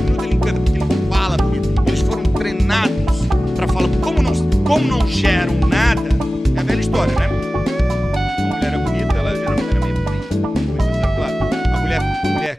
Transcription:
Already playing: fingered electric bass G1, grand piano E3 A3 D4 F#4
0.08 kick
0.18 clean electric guitar E4, hi-hat pedal, ride
0.32 fingered electric bass B1, kick
0.41 grand piano E3 A3 D4 F#4, clean electric guitar D4, ride
0.66 fingered electric bass D2, kick, hi-hat pedal, ride
0.80 clean electric guitar D4, snare, ride
0.89 fingered electric bass G2, grand piano E3 A3 D4 F#4, snare, ride
1.04 fingered electric bass G1
1.15 clean electric guitar E4, kick, hi-hat pedal, ride
1.28 fingered electric bass D2, snare
1.38 fingered electric bass B1, grand piano E3 A3 D4 G4, clean electric guitar G4, kick, ride
1.52 fingered electric bass G2
1.63 fingered electric bass G1, hi-hat pedal, ride
1.77 clean electric guitar F#4, kick
1.86 fingered electric bass G1, grand piano E3 A3 D4 F#4, snare, ride
2.01 kick
2.11 clean electric guitar E4, hi-hat pedal, ride
2.25 fingered electric bass G1, kick, ride
2.34 grand piano E3 A3 D4 F#4, clean electric guitar D4, ride
2.49 muted fingered electric bass stroke
2.60 fingered electric bass G2, kick, hi-hat pedal, ride
2.72 clean electric guitar D4, snare, ride
2.82 grand piano E3 A3 D4 A4 D5, snare, ride
2.97 fingered electric bass G1
3.07 clean electric guitar E4, kick, hi-hat pedal, ride
3.21 fingered electric bass B1, snare, ride
3.30 fingered electric bass C2, grand piano E3 A3 D4 F#4, clean electric guitar G4, kick, ride
3.45 fingered electric bass C3, snare
3.55 fingered electric bass B1, hi-hat pedal, ride
3.68 clean electric guitar F#4, kick, ride
3.79 fingered electric bass C2, grand piano E3 A3 D4 F#4, snare, ride
3.93 kick, snare
4.02 clean electric guitar E4, hi-hat pedal, ride
4.17 fingered electric bass E2, kick
4.27 grand piano E3 A3 D4 F#4, clean electric guitar D4, ride
4.52 fingered electric bass G2, kick, hi-hat pedal, ride
4.66 clean electric guitar D4, snare, ride
4.76 fingered electric bass C3, grand piano E3 A3 D4 E4, snare, ride
4.90 fingered electric bass C2
5.00 clean electric guitar E4, kick, hi-hat pedal, ride
5.15 fingered electric bass G2
5.24 fingered electric bass E2, grand piano E3 A3 D4 E4, clean electric guitar G4, kick, ride
5.38 fingered electric bass C3, snare
5.49 fingered electric bass C2, hi-hat pedal, ride
5.62 clean electric guitar F#4, kick, snare
5.72 fingered electric bass C2, grand piano E3 A3 D4 E4, snare, ride
5.86 kick, snare
5.97 clean electric guitar E4, hi-hat pedal, ride
6.10 fingered electric bass C2, kick, ride
6.20 grand piano E3 A3 D4 E4, clean electric guitar D4, ride
6.35 muted fingered electric bass stroke
6.45 fingered electric bass C3, kick, hi-hat pedal, ride
6.57 clean electric guitar D4, snare, ride
6.69 fingered electric bass A1, grand piano E3 A3 D4 F#4, snare, ride
6.93 fingered electric bass G1, clean electric guitar E4, soprano saxophone C5, snare, hi-hat pedal
7.07 snare
7.16 fingered electric bass G1, clean electric guitar G4, soprano saxophone D5, kick, crash
7.30 grand piano E3 A3 D4 F#4
7.42 hi-hat pedal, ride
7.54 fingered electric bass G1, grand piano E3 A3 D4 F#4, clean electric guitar F#4
7.66 soprano saxophone D5, snare, ride
7.79 fingered electric bass B1, kick
7.89 clean electric guitar E4, snare, hi-hat pedal, ride
8.04 fingered electric bass G1
8.13 clean electric guitar D4, soprano saxophone F#5, ride
8.28 snare
8.37 fingered electric bass G2, grand piano E3 A3 D4 E4, hi-hat pedal, ride
8.50 clean electric guitar D4, soprano saxophone F#5, muted fingered electric bass stroke, ride
8.61 fingered electric bass D2, snare, ride
8.75 grand piano E3 A3 D4 F#4
8.85 fingered electric bass B1, clean electric guitar E4, soprano saxophone E5, hi-hat pedal, ride
8.99 ride
9.09 fingered electric bass G1, clean electric guitar G4, soprano saxophone D5, kick, ride
9.23 grand piano E3 A3 D4 G4
9.34 muted fingered electric bass stroke, hi-hat pedal, ride
9.46 fingered electric bass G1, grand piano E3 A3 D4 E4, clean electric guitar F#4, ride
9.58 soprano saxophone B4, muted fingered electric bass stroke, snare, ride
9.72 fingered electric bass B1, kick
9.82 clean electric guitar E4, hi-hat pedal, ride
9.96 fingered electric bass G1, ride
10.06 clean electric guitar D4, ride
10.21 snare
10.30 fingered electric bass G2, grand piano E3 A3 D4 E4, hi-hat pedal, ride
10.44 clean electric guitar D4, muted fingered electric bass stroke
10.55 fingered electric bass D2, snare, ride
10.68 grand piano E3 A3 D4 G4
10.79 fingered electric bass B1, clean electric guitar E4, soprano saxophone E5, kick, hi-hat pedal, ride
10.94 ride
11.03 fingered electric bass G1, clean electric guitar G4, kick, ride
11.17 grand piano E3 A3 D4 F#4
11.27 muted fingered electric bass stroke, hi-hat pedal, ride
11.40 fingered electric bass G1, grand piano E3 A3 D4 F#4, clean electric guitar F#4
11.52 soprano saxophone F#5, snare, ride
11.65 fingered electric bass B1, kick
11.75 clean electric guitar E4, hi-hat pedal, ride
11.88 fingered electric bass G1
11.98 clean electric guitar D4, soprano saxophone G5, ride
12.13 snare
12.23 fingered electric bass G2, grand piano E3 A3 D4 F#4, soprano saxophone G5, hi-hat pedal, ride
12.36 clean electric guitar D4, muted fingered electric bass stroke, ride

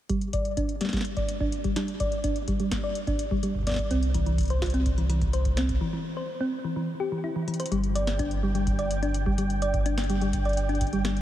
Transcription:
0.10 synth arpeggio sound G3, kick, closed hi-hat
0.21 closed hi-hat
0.33 synth arpeggio sound D5, kick, closed hi-hat
0.45 closed hi-hat
0.57 synth arpeggio sound D4, kick, closed hi-hat
0.69 closed hi-hat
0.81 synth arpeggio sound G3, snare, closed hi-hat
0.85 snare
0.89 snare
0.93 synth arpeggio sound G3, kick, snare, closed hi-hat
0.97 snare
1.01 snare, closed hi-hat
1.17 synth arpeggio sound D5, kick, closed hi-hat
1.29 closed hi-hat
1.40 synth arpeggio sound D4, kick
1.52 closed hi-hat
1.64 synth arpeggio sound G3, kick, closed hi-hat
1.76 synth arpeggio sound G3, snare, closed hi-hat
1.88 closed hi-hat
2.00 synth arpeggio sound D5, kick, closed hi-hat
2.12 closed hi-hat
2.24 synth arpeggio sound D4, kick, closed hi-hat
2.36 closed hi-hat
2.48 synth arpeggio sound G3, kick, closed hi-hat
2.60 synth arpeggio sound G3, closed hi-hat
2.71 kick, snare, closed hi-hat
2.84 synth arpeggio sound D5
2.95 closed hi-hat
3.07 synth arpeggio sound D4, kick, closed hi-hat
3.19 closed hi-hat
3.31 synth arpeggio sound G3, kick
3.43 synth arpeggio sound G3, closed hi-hat
3.55 kick
3.59 kick
3.63 kick, snare, closed hi-hat
3.67 synth arpeggio sound D5, kick, snare
3.71 kick, snare
3.74 kick, snare
3.76 kick, snare, closed hi-hat
3.91 sub bass C2, synth arpeggio sound C4, closed hi-hat
4.03 closed hi-hat
4.14 synth arpeggio sound E3, kick, closed hi-hat
4.26 synth arpeggio sound E3, closed hi-hat
4.38 kick, closed hi-hat
4.41 closed hi-hat
4.43 closed hi-hat
4.45 closed hi-hat
4.48 closed hi-hat
4.50 synth arpeggio sound C5, closed hi-hat
4.62 kick, snare, closed hi-hat
4.66 closed hi-hat
4.70 closed hi-hat
4.74 synth arpeggio sound C4, closed hi-hat
4.86 kick, closed hi-hat
4.98 synth arpeggio sound E3, closed hi-hat
5.10 synth arpeggio sound E3, closed hi-hat
5.21 kick, closed hi-hat
5.33 synth arpeggio sound C5, closed hi-hat
5.45 kick, closed hi-hat
5.57 synth arpeggio sound C4, snare, closed hi-hat
5.69 kick, closed hi-hat
5.81 synth arpeggio sound E3
5.93 synth arpeggio sound E3
6.17 synth arpeggio sound C5
6.41 synth arpeggio sound C4
6.65 synth arpeggio sound E3
6.76 synth arpeggio sound E3
7.00 synth arpeggio sound G4
7.12 synth arpeggio sound E3
7.24 synth arpeggio sound E4
7.36 synth arpeggio sound E3
7.48 synth arpeggio sound E3, closed hi-hat
7.54 closed hi-hat
7.60 synth arpeggio sound C5, closed hi-hat
7.66 closed hi-hat
7.72 sub bass G1, synth arpeggio sound G3, synth texture G5, closed hi-hat
7.84 closed hi-hat
7.95 synth arpeggio sound D5, closed hi-hat
8.07 snare, closed hi-hat
8.19 synth arpeggio sound D4, kick, closed hi-hat
8.31 closed hi-hat
8.43 synth arpeggio sound G3
8.55 synth arpeggio sound G3, closed hi-hat
8.67 kick, closed hi-hat
8.79 synth arpeggio sound D5, closed hi-hat
8.91 closed hi-hat
9.03 synth arpeggio sound D4, closed hi-hat
9.14 closed hi-hat
9.26 synth arpeggio sound G3, kick
9.38 synth arpeggio sound G3, closed hi-hat
9.50 closed hi-hat
9.62 synth arpeggio sound D5, closed hi-hat
9.74 kick, closed hi-hat
9.86 synth arpeggio sound D4, closed hi-hat
9.98 snare
10.04 closed hi-hat
10.10 synth arpeggio sound G3, closed hi-hat
10.21 synth arpeggio sound G3, closed hi-hat
10.33 kick, closed hi-hat
10.45 synth arpeggio sound D5, closed hi-hat
10.49 closed hi-hat
10.53 closed hi-hat
10.57 closed hi-hat
10.69 synth arpeggio sound D4, closed hi-hat
10.75 closed hi-hat
10.81 kick, closed hi-hat
10.87 closed hi-hat
10.93 synth arpeggio sound G3, closed hi-hat
11.05 synth arpeggio sound G3, snare, closed hi-hat
11.17 closed hi-hat

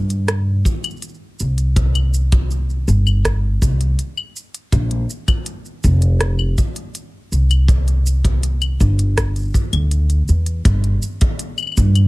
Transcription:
Already playing: upright bass G2
0.10 closed hi-hat, shaker
0.28 cross-stick, closed hi-hat, shaker
0.65 kick, shaker
0.84 closed hi-hat, claves, shaker
0.90 shaker
0.97 shaker
1.02 closed hi-hat, shaker
1.09 shaker
1.14 shaker
1.39 upright bass C2, shaker
1.58 closed hi-hat, shaker
1.76 kick, closed hi-hat, shaker
1.95 closed hi-hat, claves
2.14 shaker
2.32 kick, closed hi-hat, shaker
2.51 shaker
2.70 shaker
2.88 upright bass G1, shaker
3.07 claves, shaker
3.25 kick, cross-stick, closed hi-hat, shaker
3.62 upright bass C2, kick, shaker
3.81 closed hi-hat, shaker
3.99 closed hi-hat, shaker
4.17 claves
4.36 shaker
4.54 closed hi-hat, shaker
4.72 upright bass A#1, kick, closed hi-hat, shaker
4.91 closed hi-hat
5.10 shaker
5.28 kick, closed hi-hat, claves, shaker
5.46 closed hi-hat, shaker
5.65 shaker
5.84 upright bass F1, kick, shaker
6.02 closed hi-hat, shaker
6.21 cross-stick, closed hi-hat, shaker
6.39 claves
6.58 kick, shaker
6.76 closed hi-hat, shaker
6.95 closed hi-hat, shaker
7.32 upright bass C2, shaker
7.51 closed hi-hat, claves, shaker
7.68 kick, closed hi-hat, shaker
7.88 closed hi-hat, shaker
8.06 shaker
8.25 kick, closed hi-hat, shaker
8.43 closed hi-hat, shaker
8.62 closed hi-hat, claves, shaker
8.80 upright bass G1, kick, shaker
8.99 closed hi-hat, shaker
9.18 kick, cross-stick, closed hi-hat, shaker
9.36 closed hi-hat, shaker
9.38 shaker
9.40 shaker
9.42 shaker
9.45 shaker
9.47 shaker
9.50 shaker
9.52 kick, shaker
9.55 shaker
9.73 upright bass D2, closed hi-hat, claves, shaker
9.91 closed hi-hat, shaker
10.10 closed hi-hat, shaker
10.28 upright bass E2, shaker
10.46 closed hi-hat, shaker
10.65 upright bass G1, kick, closed hi-hat, shaker
10.84 closed hi-hat
11.02 shaker
11.21 kick, closed hi-hat, shaker
11.39 closed hi-hat, shaker
11.58 claves, shaker
11.63 claves
11.67 claves
11.72 claves
11.77 upright bass G2, kick, shaker
11.95 closed hi-hat, claves, shaker

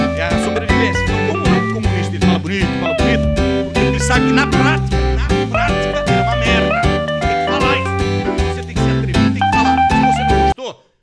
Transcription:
Already playing: upright bass E2, electric slide guitar D5
0.17 ride
0.30 upright bass F2, steel-string acoustic guitar D3 A3 C4 F#4 A4
0.43 snare
0.56 snare
0.69 upright bass F#2, steel-string acoustic guitar D3 A3 C4 F#4 A4, electric slide guitar B4, snare, hi-hat pedal
0.93 electric slide guitar B4, kick, crash
1.07 upright bass G2, steel-string acoustic guitar D3 F#3 B3 D4 G4, electric slide guitar A4
1.35 electric slide guitar G4
1.45 upright bass A2, steel-string acoustic guitar D3 F#3 B3 D4 G4, electric slide guitar G4, hi-hat pedal, ride
1.70 ride
1.83 upright bass G2, steel-string acoustic guitar D3 F#3 B3 D4 G4, ride
2.21 upright bass F#2, steel-string acoustic guitar D3 F#3 B3 D4 G4, hi-hat pedal, ride
2.46 ride
2.60 upright bass E2, steel-string acoustic guitar C3 G3 B3 E4 G4, ride
2.86 electric slide guitar E5
2.98 upright bass D2, steel-string acoustic guitar C3 G3 B3 E4 G4, electric slide guitar D5, hi-hat pedal, ride
3.23 kick, ride
3.36 upright bass E2, steel-string acoustic guitar C3 G3 B3 E4 G4, ride
3.75 upright bass C#2, steel-string acoustic guitar C3 G3 B3 E4 G4, electric slide guitar B4, hi-hat pedal, ride
4.00 electric slide guitar B4
4.14 upright bass D2, steel-string acoustic guitar D3 G3 C4 D4 G4, electric slide guitar A4, ride
4.40 electric slide guitar G4
4.52 upright bass C2, steel-string acoustic guitar D3 G3 C4 D4 G4, electric slide guitar G4, hi-hat pedal, ride
4.77 ride
4.91 upright bass B1, steel-string acoustic guitar D3 G3 C4 D4 G4, ride
5.29 upright bass A1, steel-string acoustic guitar D3 G3 C4 D4 G4, snare, hi-hat pedal, ride
5.54 electric slide guitar F5, kick, ride
5.68 upright bass G1, steel-string acoustic guitar D3 F#3 B3 D4 G4, electric slide guitar D5, ride
5.93 electric slide guitar D5
6.06 upright bass B1, steel-string acoustic guitar D3 F#3 B3 D4 G4, electric slide guitar F5, hi-hat pedal, ride
6.31 electric slide guitar D5, ride
6.45 upright bass D2, steel-string acoustic guitar D3 F#3 B3 D4 G4, electric slide guitar D5, ride
6.71 electric slide guitar F5
6.83 upright bass D#2, steel-string acoustic guitar D3 F#3 B3 D4 G4, electric slide guitar D5, hi-hat pedal, ride
7.08 electric slide guitar D5, ride
7.21 upright bass E2, steel-string acoustic guitar E3 B3 D4 G4, electric slide guitar F5, ride
7.47 honky-tonk piano G3 B3 D4 E4 G4, electric slide guitar D5
7.60 upright bass F#2, steel-string acoustic guitar E3 B3 D4 G4, electric slide guitar C5, hi-hat pedal, ride
7.85 electric slide guitar G4, ride
7.99 upright bass G2, steel-string acoustic guitar E3 B3 D4 G4, ride
8.23 honky-tonk piano G3 B3 D4 E4 F#4, muted upright bass stroke
8.38 upright bass E2, steel-string acoustic guitar E3 B3 D4 G4, hi-hat pedal, ride
8.63 ride
8.76 upright bass C2, steel-string acoustic guitar C3 E3 A3 E4 A4, honky-tonk piano G3 A3 C4 E4 G4, ride
9.14 upright bass G2, steel-string acoustic guitar C3 E3 A3 E4 A4, hi-hat pedal, ride
9.39 electric slide guitar G5, ride
9.52 upright bass E2, steel-string acoustic guitar C3 E3 A3 E4 A4, electric slide guitar A5, ride
9.65 electric slide guitar G5
9.78 electric slide guitar G5
9.90 upright bass D2, steel-string acoustic guitar C3 E3 A3 E4 A4, electric slide guitar A5, hi-hat pedal, ride
10.03 electric slide guitar G5
10.16 electric slide guitar G5, ride
10.28 upright bass C#2, steel-string acoustic guitar C#3 E3 A3 C#4 G4, honky-tonk piano G3 A3 C#4 E4 G4, ride

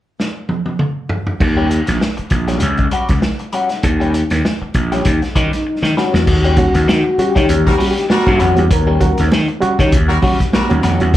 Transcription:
0.20 snare
0.49 high tom
0.66 high tom
0.79 mid tom
1.09 floor tom
1.27 floor tom
1.40 slap bass D#2, muted clean electric guitar stroke, kick, crash
1.57 clean electric guitar G3 C#4 G4
1.70 muted clean electric guitar stroke, closed hi-hat
1.86 slap bass A#1, muted clean electric guitar stroke, snare, closed hi-hat
2.00 muted clean electric guitar stroke, snare
2.17 muted clean electric guitar stroke, muted slap bass stroke, closed hi-hat
2.30 slap bass A#1, kick, closed hi-hat
2.48 clean electric guitar G3 C#4 G4, snare, closed hi-hat
2.60 slap bass C#2, closed hi-hat
2.77 muted clean electric guitar stroke, kick, closed hi-hat
2.91 clean electric guitar G3 C#4 F#4, closed hi-hat
3.09 slap bass C#2, muted clean electric guitar stroke, kick, snare, closed hi-hat
3.22 muted clean electric guitar stroke, snare
3.39 muted clean electric guitar stroke, closed hi-hat
3.52 clean electric guitar G3 C#4 F#4, closed hi-hat
3.69 muted clean electric guitar stroke, snare, closed hi-hat
3.83 slap bass D#2, muted clean electric guitar stroke, kick, closed hi-hat
4.00 clean electric guitar G3 C#4 G4, closed hi-hat
4.14 muted clean electric guitar stroke, closed hi-hat
4.30 slap bass D#2, muted clean electric guitar stroke, snare, closed hi-hat
4.45 muted clean electric guitar stroke, snare
4.62 muted slap bass stroke, muted clean electric guitar stroke
4.74 slap bass A#1, kick, closed hi-hat
4.92 clean electric guitar G3 C#4 G4, snare, closed hi-hat
5.05 slap bass D#2, kick, closed hi-hat
5.22 muted clean electric guitar stroke, snare, closed hi-hat
5.35 slap bass D#3, clean electric guitar G3 C#4 F#4, tonewheel organ D#4, kick, closed hi-hat
5.53 muted clean electric guitar stroke, snare, closed hi-hat
5.67 muted clean electric guitar stroke
5.83 slap bass D#3, muted clean electric guitar stroke, snare
5.97 clean electric guitar G3 C#4 F#4, tonewheel organ F#4, snare
6.14 slap bass E2, muted clean electric guitar stroke, snare
6.27 slap bass D#2, reed electric piano D#3, muted clean electric guitar stroke, kick, crash, muted conga
6.44 clean electric guitar G3 C#4 G4, closed hi-hat
6.57 reed electric piano G3 C#4 F#4, muted clean electric guitar stroke, kick, closed hi-hat, muted conga
6.74 slap bass D#2, reed electric piano C#4 F#4, muted clean electric guitar stroke, snare, closed hi-hat
6.87 slap bass D#3, muted clean electric guitar stroke, snare, high conga
7.04 muted clean electric guitar stroke
7.18 reed electric piano G3 C#4 F#4, tonewheel organ G4, muted slap bass stroke, closed hi-hat
7.35 slap bass D#3, clean electric guitar G3 C#4 G4, kick, snare, closed hi-hat
7.49 slap bass D#2, reed electric piano C#4 F#4, closed hi-hat, muted conga, low conga
7.65 reed electric piano D#3, horn section G3 F#4 A#4, muted clean electric guitar stroke, kick, snare, closed hi-hat
7.78 clean electric guitar G3 C#4 F#4, reed electric piano G3 C#4 F#4, open hi-hat, muted conga
7.91 tonewheel organ G4
7.96 muted clean electric guitar stroke, snare, closed hi-hat
8.09 horn section G3 F#4 A#4, tonewheel organ F#4, muted clean electric guitar stroke, snare, high conga
8.26 slap bass G2, reed electric piano G3 C#4 F#4, muted clean electric guitar stroke, kick, closed hi-hat, high conga
8.39 slap bass F2, reed electric piano D#3, clean electric guitar G3 C#4 F#4, closed hi-hat
8.56 slap bass E2, reed electric piano G3 C#4 F#4, tonewheel organ G4, muted clean electric guitar stroke, closed hi-hat, high conga
8.70 slap bass D#2, reed electric piano D#3, tonewheel organ A#4, muted clean electric guitar stroke, kick, closed hi-hat, muted conga
8.87 clean electric guitar G3 C#4 G4
9.00 reed electric piano G3 C#4 F#4, muted clean electric guitar stroke, kick, closed hi-hat, muted conga
9.18 slap bass D#2, reed electric piano C#4 F#4, muted clean electric guitar stroke, snare, closed hi-hat
9.32 slap bass D#3, muted clean electric guitar stroke, snare, high conga
9.48 muted clean electric guitar stroke, closed hi-hat
9.61 reed electric piano G3 C#4 F#4, muted slap bass stroke, closed hi-hat
9.79 slap bass D#3, clean electric guitar G3 C#4 G4, kick, snare, closed hi-hat
9.91 slap bass D#2, reed electric piano C#4 F#4, kick, closed hi-hat, muted conga
10.08 reed electric piano D#3, horn section G3 F#4 A#4, muted clean electric guitar stroke, closed hi-hat
10.22 reed electric piano G3 C#4 F#4, clean electric guitar G3 C#4 F#4, kick, open hi-hat, muted conga, low conga
10.40 muted clean electric guitar stroke, kick, snare, closed hi-hat
10.53 horn section G3 F#4 A#4, muted clean electric guitar stroke, snare, high conga
10.69 slap bass D#2, reed electric piano G3 C#4 F#4, muted clean electric guitar stroke, closed hi-hat, high conga
10.83 slap bass F2, reed electric piano D#3, clean electric guitar G3 C#4 F#4, snare, closed hi-hat
11.00 slap bass E2, reed electric piano G3 C#4 F#4, muted clean electric guitar stroke, closed hi-hat, high conga
11.14 muted clean electric guitar stroke, kick

